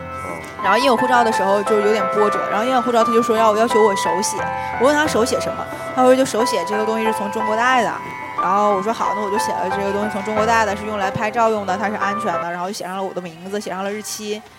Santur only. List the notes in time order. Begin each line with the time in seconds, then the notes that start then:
Already playing: C5 E5 F#5
0.59 C6
0.64 B5
0.81 C6
0.98 A5
1.15 G5
1.33 A5
1.50 C5
1.67 E5
1.83 F#5
2.00 E5
2.17 D5
2.33 F#5
2.50 E5
3.01 D6
3.37 C6
3.70 B5
4.05 A5
4.39 G5
4.73 F#5
5.06 E5
5.13 E5
5.20 E5
5.27 E5
5.34 E5
5.40 E5
5.47 E5
5.53 E5
5.59 E5
5.66 E5
5.73 E5
5.79 E5
5.86 E5
5.92 E5
6.40 B5
6.72 G5
7.05 A5
7.40 B5
8.38 D6
8.70 C6
9.00 C6
9.04 B5
9.36 A5
9.70 G5
10.02 F#5
10.36 E5
12.01 D5
12.33 E5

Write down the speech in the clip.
嗯然后印有护照的时候就是有点波折，然后印有护照他就说要我要求我手写，我问他手写什么，他说就手写这个东西是从中国带的。然后我说好，那我就写了这个东西从中国带的，是用来拍照用的，它是安全的，然后就写上了我的名字，写上了日期，